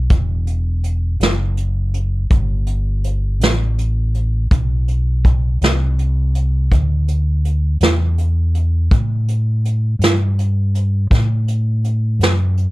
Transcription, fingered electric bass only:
0.10 E1
1.20 F#1
2.30 G1
3.40 A1
4.51 B1
5.61 C2
6.71 D2
7.81 E2
8.91 A2
9.99 G2
11.10 A2
12.19 F#2

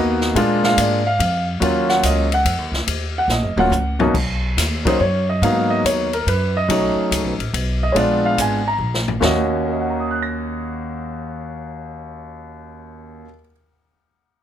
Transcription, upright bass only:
Already playing: D#2
0.35 A#2
0.77 G#2
1.19 F2
1.61 D#2
2.03 C#2
2.45 F2
2.58 D#2
2.72 C#2
2.87 D#2
3.28 A#1
3.41 F#1
3.56 D#1
3.70 C#2
4.15 B1
4.57 D#2
5.00 F#2
5.42 G#2
5.84 D#2
6.27 F#2
6.69 B1
6.95 muted upright bass stroke
7.11 C#2
7.24 B1
7.39 A1
7.54 B1
7.95 A#1
8.38 G#1
8.78 A#1
9.21 D#2

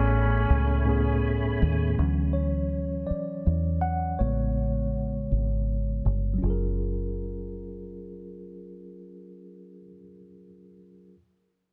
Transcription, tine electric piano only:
Already playing: A2 A3 B3 C#4 G#4
0.85 A2 A3 B3 C#4
0.89 G#4
1.98 E3 F#3 C#4
2.33 C#5
3.07 D5
3.81 F#5
4.19 C#3 G#3 B3 C#5
6.34 F#3
6.38 C#4
6.42 F4 G#4
6.50 A#4

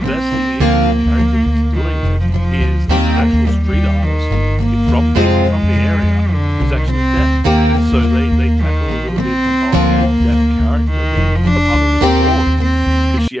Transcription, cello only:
0.03 C4
0.60 A#3
1.76 D#3
2.21 F3
2.32 F3
2.89 G3
3.07 A#3
3.47 G3
3.64 G3
4.04 D#3
4.62 A#3
5.19 G#3
6.33 D3
6.78 D#3
6.91 C4
7.48 A#3
8.62 D#3
9.08 F3
9.19 C4
9.75 A#3
10.91 D#3
11.36 F3
11.47 D4
12.04 C4
12.61 C4
13.18 A#3

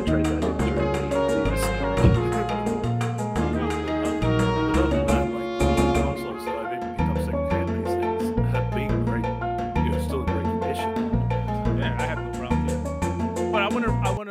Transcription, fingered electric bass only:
0.07 D#2
0.59 C#2
1.45 G#1
1.97 A#1
2.84 A#2
3.35 D#2
4.22 A#1
4.74 C#2
5.09 C#2
5.61 C#2
5.78 C#2
5.95 C#2
6.99 D#2
7.51 F2
8.37 A#1
8.89 A#1
9.76 D#2
10.27 F2
11.13 A#1
11.65 A#1
12.50 D#2
13.02 F2
13.88 A#1

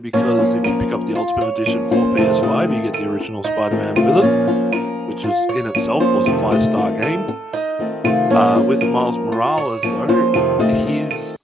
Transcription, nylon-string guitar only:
0.13 A#2 F3 A#3 C#4 F4
0.39 F3 A#3 C#4 F4
0.64 F3 A#3 C#4 F4
1.15 muted nylon-string guitar stroke
1.66 F3 A#3 C#4 F4
1.91 F3 A#3 C#4 F4
2.17 F2 C3 D#3 A3 C4 F4
2.42 C3 D#3 A3 C4 F4
2.68 D#3 A3 C4 F4
3.20 muted nylon-string guitar stroke
3.71 D#3 A3 C4 F4
3.96 C3 D#3 A3 C4 F4
4.22 A#2 F3 A#3 C#4 F4
4.48 F3 A#3 C#4 F4
4.73 F3 A#3 C#4 F4
5.24 muted nylon-string guitar stroke
5.75 F3 A#3 C#4 F4
6.00 F3 A#3 C#4 F4
6.26 F2 C3 D#3 A3 C4 F4
6.51 C3 D#3 A3 C4 F4
6.77 D#3 A3 C4 F4
7.28 muted nylon-string guitar stroke
7.79 D#3 A3 C4 F4
8.04 C3 D#3 A3 C4 F4
8.30 A#2 F3 A#3 C#4 F4
8.55 F3 A#3 C#4 F4
8.81 F3 A#3 C#4 F4
9.32 muted nylon-string guitar stroke
9.83 F3 A#3 C#4 F4
10.08 F3 A#3 C#4 F4
10.34 F2 C3 D#3 A3 C4 F4
10.59 C3 D#3 A3 C4 F4
10.85 D#3 A3 C4 F4

